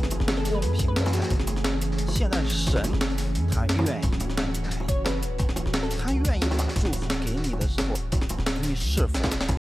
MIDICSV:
0, 0, Header, 1, 5, 480
1, 0, Start_track
1, 0, Tempo, 340909
1, 1837, Time_signature, 4, 2, 24, 8
1, 13479, End_track
2, 0, Start_track
2, 0, Title_t, "Synth pluck"
2, 0, Program_c, 0, 84
2, 526, Note_on_c, 0, 69, 95
2, 741, Note_off_c, 0, 69, 0
2, 767, Note_on_c, 0, 71, 92
2, 838, Note_off_c, 0, 71, 0
2, 878, Note_on_c, 0, 71, 79
2, 961, Note_off_c, 0, 71, 0
2, 1242, Note_on_c, 0, 71, 95
2, 1573, Note_off_c, 0, 71, 0
2, 1596, Note_on_c, 0, 66, 92
2, 1679, Note_off_c, 0, 66, 0
2, 1726, Note_on_c, 0, 66, 78
2, 1797, Note_off_c, 0, 66, 0
2, 6877, Note_on_c, 0, 73, 95
2, 7095, Note_off_c, 0, 73, 0
2, 7119, Note_on_c, 0, 71, 95
2, 7794, Note_off_c, 0, 71, 0
2, 8205, Note_on_c, 0, 69, 94
2, 8420, Note_off_c, 0, 69, 0
2, 13479, End_track
3, 0, Start_track
3, 0, Title_t, "Analog synth pad"
3, 0, Program_c, 1, 89
3, 0, Note_on_c, 1, 52, 84
3, 0, Note_on_c, 1, 57, 79
3, 0, Note_on_c, 1, 59, 76
3, 0, Note_on_c, 1, 68, 94
3, 1800, Note_off_c, 1, 59, 0
3, 1837, Note_on_c, 1, 61, 77
3, 5383, Note_off_c, 1, 57, 0
3, 5383, Note_off_c, 1, 68, 0
3, 5433, Note_on_c, 1, 66, 91
3, 13299, Note_off_c, 1, 66, 0
3, 13301, Note_off_c, 1, 61, 0
3, 13303, Note_off_c, 1, 52, 0
3, 13479, End_track
4, 0, Start_track
4, 0, Title_t, "808-style bass"
4, 0, Program_c, 2, 38
4, 0, Note_on_c, 2, 30, 94
4, 265, Note_off_c, 2, 30, 0
4, 286, Note_on_c, 2, 30, 104
4, 876, Note_on_c, 2, 42, 94
4, 897, Note_off_c, 2, 30, 0
4, 1706, Note_off_c, 2, 42, 0
4, 1838, Note_on_c, 2, 30, 97
4, 3037, Note_on_c, 2, 33, 97
4, 3059, Note_off_c, 2, 30, 0
4, 3517, Note_on_c, 2, 30, 94
4, 3538, Note_off_c, 2, 33, 0
4, 4106, Note_off_c, 2, 30, 0
4, 4127, Note_on_c, 2, 30, 101
4, 4719, Note_on_c, 2, 42, 93
4, 4740, Note_off_c, 2, 30, 0
4, 5421, Note_off_c, 2, 42, 0
4, 5677, Note_on_c, 2, 26, 98
4, 6877, Note_on_c, 2, 30, 100
4, 6898, Note_off_c, 2, 26, 0
4, 7358, Note_on_c, 2, 26, 92
4, 7379, Note_off_c, 2, 30, 0
4, 7946, Note_off_c, 2, 26, 0
4, 7967, Note_on_c, 2, 26, 104
4, 8559, Note_on_c, 2, 38, 95
4, 8580, Note_off_c, 2, 26, 0
4, 9387, Note_off_c, 2, 38, 0
4, 9517, Note_on_c, 2, 26, 100
4, 10716, Note_on_c, 2, 30, 98
4, 10737, Note_off_c, 2, 26, 0
4, 11197, Note_on_c, 2, 26, 92
4, 11218, Note_off_c, 2, 30, 0
4, 11786, Note_off_c, 2, 26, 0
4, 11805, Note_on_c, 2, 26, 99
4, 12399, Note_on_c, 2, 38, 93
4, 12420, Note_off_c, 2, 26, 0
4, 12878, Note_on_c, 2, 33, 84
4, 12899, Note_off_c, 2, 38, 0
4, 13120, Note_on_c, 2, 26, 84
4, 13141, Note_off_c, 2, 33, 0
4, 13337, Note_off_c, 2, 26, 0
4, 13357, Note_on_c, 2, 30, 97
4, 13479, Note_off_c, 2, 30, 0
4, 13479, End_track
5, 0, Start_track
5, 0, Title_t, "Drums"
5, 46, Note_on_c, 9, 40, 59
5, 145, Note_on_c, 9, 42, 67
5, 156, Note_off_c, 9, 42, 0
5, 156, Note_on_c, 9, 42, 97
5, 156, Note_on_c, 9, 69, 61
5, 164, Note_on_c, 9, 60, 71
5, 187, Note_off_c, 9, 40, 0
5, 283, Note_on_c, 9, 40, 38
5, 296, Note_off_c, 9, 42, 0
5, 296, Note_off_c, 9, 69, 0
5, 305, Note_off_c, 9, 60, 0
5, 394, Note_on_c, 9, 38, 126
5, 394, Note_on_c, 9, 42, 83
5, 401, Note_off_c, 9, 42, 0
5, 401, Note_on_c, 9, 42, 80
5, 406, Note_off_c, 9, 38, 0
5, 406, Note_on_c, 9, 38, 118
5, 424, Note_off_c, 9, 40, 0
5, 521, Note_off_c, 9, 42, 0
5, 521, Note_on_c, 9, 42, 42
5, 547, Note_off_c, 9, 38, 0
5, 632, Note_on_c, 9, 38, 53
5, 636, Note_on_c, 9, 46, 81
5, 636, Note_on_c, 9, 69, 58
5, 641, Note_off_c, 9, 42, 0
5, 641, Note_on_c, 9, 42, 72
5, 773, Note_off_c, 9, 38, 0
5, 777, Note_off_c, 9, 46, 0
5, 777, Note_off_c, 9, 69, 0
5, 782, Note_off_c, 9, 42, 0
5, 875, Note_on_c, 9, 42, 82
5, 877, Note_off_c, 9, 42, 0
5, 877, Note_on_c, 9, 42, 91
5, 1017, Note_off_c, 9, 42, 0
5, 1111, Note_on_c, 9, 42, 65
5, 1115, Note_off_c, 9, 42, 0
5, 1115, Note_on_c, 9, 42, 95
5, 1115, Note_on_c, 9, 69, 58
5, 1117, Note_on_c, 9, 36, 112
5, 1256, Note_off_c, 9, 42, 0
5, 1256, Note_off_c, 9, 69, 0
5, 1258, Note_off_c, 9, 36, 0
5, 1355, Note_on_c, 9, 38, 127
5, 1355, Note_on_c, 9, 42, 83
5, 1357, Note_off_c, 9, 42, 0
5, 1357, Note_on_c, 9, 42, 81
5, 1365, Note_off_c, 9, 38, 0
5, 1365, Note_on_c, 9, 38, 104
5, 1489, Note_off_c, 9, 42, 0
5, 1489, Note_on_c, 9, 42, 83
5, 1493, Note_on_c, 9, 60, 94
5, 1495, Note_off_c, 9, 38, 0
5, 1495, Note_on_c, 9, 38, 105
5, 1589, Note_off_c, 9, 42, 0
5, 1589, Note_on_c, 9, 42, 78
5, 1596, Note_off_c, 9, 42, 0
5, 1596, Note_on_c, 9, 42, 93
5, 1596, Note_on_c, 9, 69, 58
5, 1601, Note_off_c, 9, 38, 0
5, 1601, Note_on_c, 9, 38, 102
5, 1634, Note_off_c, 9, 60, 0
5, 1716, Note_off_c, 9, 42, 0
5, 1716, Note_on_c, 9, 42, 80
5, 1729, Note_off_c, 9, 38, 0
5, 1729, Note_on_c, 9, 38, 98
5, 1737, Note_off_c, 9, 69, 0
5, 1835, Note_off_c, 9, 42, 0
5, 1835, Note_on_c, 9, 42, 78
5, 1837, Note_on_c, 9, 36, 125
5, 1845, Note_off_c, 9, 42, 0
5, 1845, Note_on_c, 9, 42, 82
5, 1845, Note_on_c, 9, 60, 71
5, 1870, Note_off_c, 9, 38, 0
5, 1965, Note_on_c, 9, 40, 55
5, 1978, Note_off_c, 9, 36, 0
5, 1985, Note_off_c, 9, 42, 0
5, 1986, Note_off_c, 9, 60, 0
5, 2072, Note_on_c, 9, 42, 69
5, 2075, Note_off_c, 9, 42, 0
5, 2075, Note_on_c, 9, 42, 96
5, 2075, Note_on_c, 9, 60, 70
5, 2075, Note_on_c, 9, 69, 59
5, 2105, Note_off_c, 9, 40, 0
5, 2203, Note_on_c, 9, 40, 38
5, 2208, Note_off_c, 9, 42, 0
5, 2208, Note_on_c, 9, 42, 44
5, 2215, Note_off_c, 9, 60, 0
5, 2215, Note_off_c, 9, 69, 0
5, 2311, Note_on_c, 9, 38, 109
5, 2315, Note_off_c, 9, 38, 0
5, 2315, Note_off_c, 9, 42, 0
5, 2315, Note_on_c, 9, 38, 125
5, 2315, Note_on_c, 9, 42, 93
5, 2344, Note_off_c, 9, 40, 0
5, 2456, Note_off_c, 9, 38, 0
5, 2456, Note_off_c, 9, 42, 0
5, 2555, Note_on_c, 9, 42, 89
5, 2555, Note_on_c, 9, 69, 57
5, 2565, Note_off_c, 9, 42, 0
5, 2565, Note_on_c, 9, 42, 74
5, 2691, Note_on_c, 9, 38, 51
5, 2696, Note_off_c, 9, 69, 0
5, 2705, Note_off_c, 9, 42, 0
5, 2793, Note_on_c, 9, 42, 89
5, 2796, Note_off_c, 9, 42, 0
5, 2796, Note_on_c, 9, 42, 79
5, 2832, Note_off_c, 9, 38, 0
5, 2933, Note_on_c, 9, 60, 71
5, 2936, Note_off_c, 9, 42, 0
5, 3035, Note_on_c, 9, 42, 74
5, 3037, Note_off_c, 9, 42, 0
5, 3037, Note_on_c, 9, 36, 114
5, 3037, Note_on_c, 9, 42, 90
5, 3037, Note_on_c, 9, 69, 58
5, 3074, Note_off_c, 9, 60, 0
5, 3178, Note_off_c, 9, 36, 0
5, 3178, Note_off_c, 9, 42, 0
5, 3178, Note_off_c, 9, 69, 0
5, 3274, Note_on_c, 9, 38, 126
5, 3277, Note_off_c, 9, 38, 0
5, 3277, Note_on_c, 9, 38, 127
5, 3277, Note_on_c, 9, 42, 79
5, 3279, Note_off_c, 9, 42, 0
5, 3279, Note_on_c, 9, 42, 85
5, 3417, Note_off_c, 9, 38, 0
5, 3420, Note_off_c, 9, 42, 0
5, 3516, Note_on_c, 9, 42, 75
5, 3519, Note_off_c, 9, 42, 0
5, 3519, Note_on_c, 9, 42, 90
5, 3519, Note_on_c, 9, 69, 56
5, 3660, Note_off_c, 9, 42, 0
5, 3660, Note_off_c, 9, 69, 0
5, 3752, Note_on_c, 9, 42, 96
5, 3758, Note_off_c, 9, 42, 0
5, 3758, Note_on_c, 9, 36, 127
5, 3758, Note_on_c, 9, 42, 76
5, 3765, Note_on_c, 9, 60, 76
5, 3887, Note_on_c, 9, 40, 54
5, 3898, Note_off_c, 9, 36, 0
5, 3899, Note_off_c, 9, 42, 0
5, 3906, Note_off_c, 9, 60, 0
5, 3995, Note_on_c, 9, 60, 75
5, 3999, Note_on_c, 9, 42, 91
5, 3999, Note_on_c, 9, 69, 59
5, 4004, Note_off_c, 9, 42, 0
5, 4004, Note_on_c, 9, 42, 73
5, 4027, Note_off_c, 9, 40, 0
5, 4129, Note_on_c, 9, 40, 36
5, 4135, Note_off_c, 9, 60, 0
5, 4140, Note_off_c, 9, 69, 0
5, 4144, Note_off_c, 9, 42, 0
5, 4234, Note_on_c, 9, 42, 78
5, 4238, Note_off_c, 9, 42, 0
5, 4238, Note_on_c, 9, 38, 127
5, 4238, Note_on_c, 9, 42, 79
5, 4243, Note_off_c, 9, 38, 0
5, 4243, Note_on_c, 9, 38, 121
5, 4270, Note_off_c, 9, 40, 0
5, 4364, Note_off_c, 9, 42, 0
5, 4364, Note_on_c, 9, 42, 42
5, 4384, Note_off_c, 9, 38, 0
5, 4478, Note_on_c, 9, 46, 84
5, 4478, Note_on_c, 9, 69, 57
5, 4480, Note_off_c, 9, 42, 0
5, 4480, Note_on_c, 9, 42, 70
5, 4488, Note_on_c, 9, 38, 53
5, 4619, Note_off_c, 9, 46, 0
5, 4619, Note_off_c, 9, 69, 0
5, 4621, Note_off_c, 9, 42, 0
5, 4629, Note_off_c, 9, 38, 0
5, 4718, Note_on_c, 9, 42, 78
5, 4724, Note_off_c, 9, 42, 0
5, 4724, Note_on_c, 9, 42, 82
5, 4865, Note_off_c, 9, 42, 0
5, 4957, Note_on_c, 9, 36, 110
5, 4957, Note_on_c, 9, 42, 90
5, 4957, Note_on_c, 9, 69, 57
5, 4959, Note_off_c, 9, 42, 0
5, 4959, Note_on_c, 9, 42, 67
5, 5098, Note_off_c, 9, 36, 0
5, 5098, Note_off_c, 9, 69, 0
5, 5099, Note_off_c, 9, 42, 0
5, 5197, Note_on_c, 9, 38, 109
5, 5197, Note_on_c, 9, 42, 95
5, 5198, Note_off_c, 9, 38, 0
5, 5198, Note_off_c, 9, 42, 0
5, 5198, Note_on_c, 9, 38, 127
5, 5198, Note_on_c, 9, 42, 78
5, 5334, Note_on_c, 9, 60, 98
5, 5339, Note_off_c, 9, 38, 0
5, 5339, Note_off_c, 9, 42, 0
5, 5438, Note_on_c, 9, 42, 87
5, 5438, Note_on_c, 9, 69, 57
5, 5445, Note_off_c, 9, 42, 0
5, 5445, Note_on_c, 9, 42, 64
5, 5475, Note_off_c, 9, 60, 0
5, 5579, Note_off_c, 9, 69, 0
5, 5586, Note_off_c, 9, 42, 0
5, 5666, Note_on_c, 9, 42, 82
5, 5677, Note_on_c, 9, 36, 122
5, 5679, Note_off_c, 9, 42, 0
5, 5679, Note_on_c, 9, 42, 77
5, 5687, Note_on_c, 9, 60, 66
5, 5809, Note_on_c, 9, 40, 52
5, 5818, Note_off_c, 9, 36, 0
5, 5820, Note_off_c, 9, 42, 0
5, 5828, Note_off_c, 9, 60, 0
5, 5911, Note_on_c, 9, 42, 68
5, 5920, Note_off_c, 9, 42, 0
5, 5920, Note_on_c, 9, 42, 93
5, 5920, Note_on_c, 9, 69, 62
5, 5923, Note_on_c, 9, 60, 68
5, 5950, Note_off_c, 9, 40, 0
5, 6049, Note_on_c, 9, 40, 35
5, 6053, Note_off_c, 9, 42, 0
5, 6053, Note_on_c, 9, 42, 43
5, 6061, Note_off_c, 9, 69, 0
5, 6064, Note_off_c, 9, 60, 0
5, 6160, Note_off_c, 9, 42, 0
5, 6160, Note_on_c, 9, 38, 122
5, 6160, Note_on_c, 9, 42, 79
5, 6161, Note_off_c, 9, 42, 0
5, 6161, Note_on_c, 9, 42, 79
5, 6163, Note_off_c, 9, 38, 0
5, 6163, Note_on_c, 9, 38, 122
5, 6190, Note_off_c, 9, 40, 0
5, 6302, Note_off_c, 9, 42, 0
5, 6304, Note_off_c, 9, 38, 0
5, 6397, Note_on_c, 9, 42, 77
5, 6400, Note_off_c, 9, 42, 0
5, 6400, Note_on_c, 9, 42, 89
5, 6400, Note_on_c, 9, 69, 62
5, 6517, Note_on_c, 9, 38, 52
5, 6541, Note_off_c, 9, 42, 0
5, 6541, Note_off_c, 9, 69, 0
5, 6633, Note_on_c, 9, 42, 90
5, 6640, Note_off_c, 9, 42, 0
5, 6640, Note_on_c, 9, 42, 80
5, 6658, Note_off_c, 9, 38, 0
5, 6761, Note_on_c, 9, 60, 59
5, 6781, Note_off_c, 9, 42, 0
5, 6877, Note_on_c, 9, 36, 109
5, 6877, Note_on_c, 9, 42, 64
5, 6880, Note_off_c, 9, 42, 0
5, 6880, Note_on_c, 9, 42, 90
5, 6880, Note_on_c, 9, 69, 61
5, 6901, Note_off_c, 9, 60, 0
5, 7018, Note_off_c, 9, 36, 0
5, 7021, Note_off_c, 9, 42, 0
5, 7021, Note_off_c, 9, 69, 0
5, 7105, Note_on_c, 9, 38, 116
5, 7120, Note_off_c, 9, 38, 0
5, 7120, Note_on_c, 9, 38, 124
5, 7120, Note_on_c, 9, 42, 78
5, 7123, Note_off_c, 9, 42, 0
5, 7123, Note_on_c, 9, 42, 87
5, 7261, Note_off_c, 9, 38, 0
5, 7264, Note_off_c, 9, 42, 0
5, 7357, Note_on_c, 9, 42, 68
5, 7360, Note_off_c, 9, 42, 0
5, 7360, Note_on_c, 9, 42, 90
5, 7360, Note_on_c, 9, 69, 60
5, 7501, Note_off_c, 9, 42, 0
5, 7501, Note_off_c, 9, 69, 0
5, 7582, Note_on_c, 9, 42, 86
5, 7592, Note_on_c, 9, 60, 60
5, 7597, Note_on_c, 9, 36, 118
5, 7599, Note_off_c, 9, 42, 0
5, 7599, Note_on_c, 9, 42, 80
5, 7728, Note_on_c, 9, 40, 53
5, 7733, Note_off_c, 9, 60, 0
5, 7738, Note_off_c, 9, 36, 0
5, 7740, Note_off_c, 9, 42, 0
5, 7829, Note_on_c, 9, 60, 70
5, 7830, Note_on_c, 9, 42, 74
5, 7839, Note_off_c, 9, 42, 0
5, 7839, Note_on_c, 9, 42, 97
5, 7839, Note_on_c, 9, 69, 64
5, 7869, Note_off_c, 9, 40, 0
5, 7967, Note_on_c, 9, 40, 35
5, 7970, Note_off_c, 9, 60, 0
5, 7980, Note_off_c, 9, 42, 0
5, 7980, Note_off_c, 9, 69, 0
5, 8074, Note_on_c, 9, 42, 80
5, 8078, Note_off_c, 9, 42, 0
5, 8078, Note_on_c, 9, 38, 117
5, 8078, Note_on_c, 9, 42, 79
5, 8085, Note_off_c, 9, 38, 0
5, 8085, Note_on_c, 9, 38, 123
5, 8108, Note_off_c, 9, 40, 0
5, 8211, Note_off_c, 9, 42, 0
5, 8211, Note_on_c, 9, 42, 43
5, 8226, Note_off_c, 9, 38, 0
5, 8317, Note_on_c, 9, 46, 79
5, 8317, Note_on_c, 9, 69, 62
5, 8322, Note_on_c, 9, 38, 53
5, 8328, Note_off_c, 9, 42, 0
5, 8328, Note_on_c, 9, 42, 73
5, 8458, Note_off_c, 9, 46, 0
5, 8458, Note_off_c, 9, 69, 0
5, 8463, Note_off_c, 9, 38, 0
5, 8469, Note_off_c, 9, 42, 0
5, 8558, Note_on_c, 9, 42, 81
5, 8699, Note_off_c, 9, 42, 0
5, 8797, Note_on_c, 9, 36, 104
5, 8797, Note_on_c, 9, 42, 92
5, 8797, Note_on_c, 9, 69, 62
5, 8801, Note_off_c, 9, 42, 0
5, 8801, Note_on_c, 9, 42, 77
5, 8937, Note_off_c, 9, 36, 0
5, 8938, Note_off_c, 9, 69, 0
5, 8942, Note_off_c, 9, 42, 0
5, 9032, Note_on_c, 9, 42, 76
5, 9036, Note_on_c, 9, 38, 113
5, 9037, Note_off_c, 9, 38, 0
5, 9037, Note_off_c, 9, 42, 0
5, 9037, Note_on_c, 9, 38, 119
5, 9037, Note_on_c, 9, 42, 81
5, 9158, Note_off_c, 9, 38, 0
5, 9158, Note_on_c, 9, 38, 114
5, 9167, Note_on_c, 9, 60, 92
5, 9175, Note_off_c, 9, 42, 0
5, 9175, Note_on_c, 9, 42, 73
5, 9273, Note_off_c, 9, 42, 0
5, 9273, Note_on_c, 9, 42, 73
5, 9277, Note_off_c, 9, 42, 0
5, 9277, Note_on_c, 9, 42, 92
5, 9277, Note_on_c, 9, 69, 62
5, 9278, Note_off_c, 9, 38, 0
5, 9278, Note_on_c, 9, 38, 101
5, 9308, Note_off_c, 9, 60, 0
5, 9409, Note_off_c, 9, 38, 0
5, 9409, Note_on_c, 9, 38, 107
5, 9417, Note_off_c, 9, 42, 0
5, 9417, Note_off_c, 9, 69, 0
5, 9424, Note_on_c, 9, 42, 76
5, 9517, Note_off_c, 9, 42, 0
5, 9517, Note_on_c, 9, 36, 119
5, 9517, Note_on_c, 9, 42, 85
5, 9517, Note_on_c, 9, 60, 61
5, 9520, Note_off_c, 9, 42, 0
5, 9520, Note_on_c, 9, 42, 95
5, 9550, Note_off_c, 9, 38, 0
5, 9646, Note_on_c, 9, 40, 55
5, 9658, Note_off_c, 9, 36, 0
5, 9658, Note_off_c, 9, 60, 0
5, 9661, Note_off_c, 9, 42, 0
5, 9756, Note_on_c, 9, 42, 67
5, 9757, Note_off_c, 9, 42, 0
5, 9757, Note_on_c, 9, 42, 97
5, 9757, Note_on_c, 9, 60, 58
5, 9757, Note_on_c, 9, 69, 67
5, 9786, Note_off_c, 9, 40, 0
5, 9886, Note_on_c, 9, 40, 35
5, 9887, Note_off_c, 9, 42, 0
5, 9887, Note_on_c, 9, 42, 41
5, 9897, Note_off_c, 9, 69, 0
5, 9898, Note_off_c, 9, 60, 0
5, 9995, Note_on_c, 9, 38, 106
5, 9996, Note_off_c, 9, 38, 0
5, 9996, Note_off_c, 9, 42, 0
5, 9996, Note_on_c, 9, 38, 118
5, 9996, Note_on_c, 9, 42, 84
5, 10003, Note_off_c, 9, 42, 0
5, 10003, Note_on_c, 9, 42, 93
5, 10027, Note_off_c, 9, 40, 0
5, 10136, Note_off_c, 9, 38, 0
5, 10144, Note_off_c, 9, 42, 0
5, 10237, Note_on_c, 9, 42, 94
5, 10237, Note_on_c, 9, 69, 62
5, 10246, Note_off_c, 9, 42, 0
5, 10246, Note_on_c, 9, 42, 63
5, 10363, Note_on_c, 9, 38, 46
5, 10378, Note_off_c, 9, 69, 0
5, 10387, Note_off_c, 9, 42, 0
5, 10476, Note_on_c, 9, 42, 83
5, 10477, Note_off_c, 9, 42, 0
5, 10477, Note_on_c, 9, 42, 89
5, 10504, Note_off_c, 9, 38, 0
5, 10605, Note_on_c, 9, 60, 62
5, 10618, Note_off_c, 9, 42, 0
5, 10717, Note_on_c, 9, 36, 104
5, 10717, Note_on_c, 9, 42, 98
5, 10717, Note_on_c, 9, 69, 65
5, 10722, Note_off_c, 9, 42, 0
5, 10722, Note_on_c, 9, 42, 65
5, 10746, Note_off_c, 9, 60, 0
5, 10858, Note_off_c, 9, 36, 0
5, 10858, Note_off_c, 9, 69, 0
5, 10863, Note_off_c, 9, 42, 0
5, 10957, Note_on_c, 9, 38, 117
5, 10957, Note_on_c, 9, 42, 83
5, 10966, Note_off_c, 9, 38, 0
5, 10966, Note_on_c, 9, 38, 115
5, 10968, Note_off_c, 9, 42, 0
5, 10968, Note_on_c, 9, 42, 84
5, 11107, Note_off_c, 9, 38, 0
5, 11109, Note_off_c, 9, 42, 0
5, 11197, Note_on_c, 9, 42, 92
5, 11197, Note_on_c, 9, 69, 62
5, 11200, Note_off_c, 9, 42, 0
5, 11200, Note_on_c, 9, 42, 68
5, 11338, Note_off_c, 9, 69, 0
5, 11341, Note_off_c, 9, 42, 0
5, 11432, Note_on_c, 9, 42, 98
5, 11437, Note_off_c, 9, 42, 0
5, 11437, Note_on_c, 9, 36, 118
5, 11437, Note_on_c, 9, 42, 85
5, 11442, Note_on_c, 9, 60, 72
5, 11567, Note_on_c, 9, 40, 56
5, 11577, Note_off_c, 9, 36, 0
5, 11578, Note_off_c, 9, 42, 0
5, 11583, Note_off_c, 9, 60, 0
5, 11678, Note_on_c, 9, 42, 100
5, 11678, Note_on_c, 9, 69, 63
5, 11682, Note_off_c, 9, 42, 0
5, 11682, Note_on_c, 9, 42, 65
5, 11690, Note_on_c, 9, 60, 71
5, 11708, Note_off_c, 9, 40, 0
5, 11807, Note_on_c, 9, 40, 35
5, 11819, Note_off_c, 9, 69, 0
5, 11823, Note_off_c, 9, 42, 0
5, 11831, Note_off_c, 9, 60, 0
5, 11914, Note_on_c, 9, 38, 121
5, 11918, Note_off_c, 9, 38, 0
5, 11918, Note_on_c, 9, 38, 118
5, 11918, Note_on_c, 9, 42, 83
5, 11920, Note_off_c, 9, 42, 0
5, 11920, Note_on_c, 9, 42, 96
5, 11948, Note_off_c, 9, 40, 0
5, 12046, Note_on_c, 9, 69, 29
5, 12051, Note_off_c, 9, 42, 0
5, 12051, Note_on_c, 9, 42, 48
5, 12059, Note_off_c, 9, 38, 0
5, 12155, Note_off_c, 9, 69, 0
5, 12155, Note_on_c, 9, 46, 78
5, 12155, Note_on_c, 9, 69, 63
5, 12160, Note_on_c, 9, 38, 56
5, 12165, Note_off_c, 9, 42, 0
5, 12165, Note_on_c, 9, 42, 69
5, 12296, Note_off_c, 9, 46, 0
5, 12296, Note_off_c, 9, 69, 0
5, 12301, Note_off_c, 9, 38, 0
5, 12306, Note_off_c, 9, 42, 0
5, 12395, Note_on_c, 9, 42, 87
5, 12405, Note_off_c, 9, 42, 0
5, 12405, Note_on_c, 9, 42, 93
5, 12546, Note_off_c, 9, 42, 0
5, 12636, Note_on_c, 9, 42, 71
5, 12636, Note_on_c, 9, 69, 64
5, 12637, Note_on_c, 9, 36, 106
5, 12776, Note_off_c, 9, 69, 0
5, 12777, Note_off_c, 9, 42, 0
5, 12778, Note_off_c, 9, 36, 0
5, 12875, Note_on_c, 9, 38, 64
5, 12875, Note_on_c, 9, 42, 86
5, 12880, Note_off_c, 9, 42, 0
5, 12880, Note_on_c, 9, 42, 78
5, 12883, Note_off_c, 9, 38, 0
5, 12883, Note_on_c, 9, 38, 97
5, 13002, Note_off_c, 9, 42, 0
5, 13002, Note_on_c, 9, 42, 83
5, 13005, Note_off_c, 9, 38, 0
5, 13005, Note_on_c, 9, 38, 63
5, 13006, Note_on_c, 9, 36, 59
5, 13007, Note_off_c, 9, 38, 0
5, 13007, Note_on_c, 9, 38, 107
5, 13011, Note_on_c, 9, 60, 86
5, 13116, Note_off_c, 9, 38, 0
5, 13116, Note_off_c, 9, 42, 0
5, 13116, Note_on_c, 9, 38, 86
5, 13116, Note_on_c, 9, 42, 98
5, 13116, Note_on_c, 9, 69, 60
5, 13117, Note_off_c, 9, 38, 0
5, 13117, Note_on_c, 9, 38, 97
5, 13121, Note_off_c, 9, 42, 0
5, 13121, Note_on_c, 9, 42, 85
5, 13147, Note_off_c, 9, 36, 0
5, 13152, Note_off_c, 9, 60, 0
5, 13241, Note_off_c, 9, 38, 0
5, 13241, Note_on_c, 9, 38, 107
5, 13244, Note_off_c, 9, 38, 0
5, 13244, Note_on_c, 9, 38, 83
5, 13249, Note_off_c, 9, 42, 0
5, 13249, Note_on_c, 9, 42, 83
5, 13257, Note_off_c, 9, 69, 0
5, 13355, Note_off_c, 9, 42, 0
5, 13355, Note_on_c, 9, 42, 98
5, 13357, Note_on_c, 9, 36, 122
5, 13361, Note_on_c, 9, 60, 93
5, 13366, Note_off_c, 9, 42, 0
5, 13366, Note_on_c, 9, 42, 95
5, 13385, Note_off_c, 9, 38, 0
5, 13479, Note_off_c, 9, 36, 0
5, 13479, Note_off_c, 9, 42, 0
5, 13479, Note_off_c, 9, 60, 0
5, 13479, End_track
0, 0, End_of_file